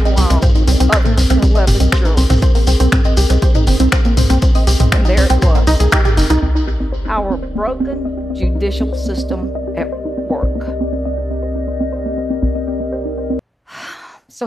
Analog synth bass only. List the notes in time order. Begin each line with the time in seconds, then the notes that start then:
0.18 C2
0.30 C2
0.68 C2
0.80 C2
1.17 C2
1.30 C2
1.67 G1
1.80 C2
2.17 C2
2.30 C2
2.67 C2
2.80 C2
3.17 C2
3.30 C2
3.67 G1
3.80 C2
4.17 C2
4.30 C2
4.67 C2
4.80 C2
5.17 C2
5.30 C2
5.67 C2
5.80 C2
6.17 G1
6.30 C2
6.42 C2
8.42 C2
10.42 C2
12.42 C2